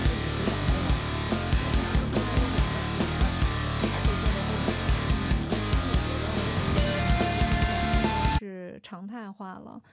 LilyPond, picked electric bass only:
\new Staff \with { instrumentName = "Picked electric bass" } { \clef bass \time 4/4 \key d \phrygian \tempo 4 = 143 d,,4 g,,8 f,,8 d,,4 f,,8 d,,8 | f,,8 d,,8 gis,,8 f,,8 d,,4 ees,,8 f,,8 | d,,4 g,,8 f,,8 d,,4 f,,8 d,,8 | f,,8 d,,8 gis,,8 f,,8 ees,,4 d,,8 f,,8 |
d,,8 d,,8 d,,8 d,,8 d,,8 d,8 d,,4 | }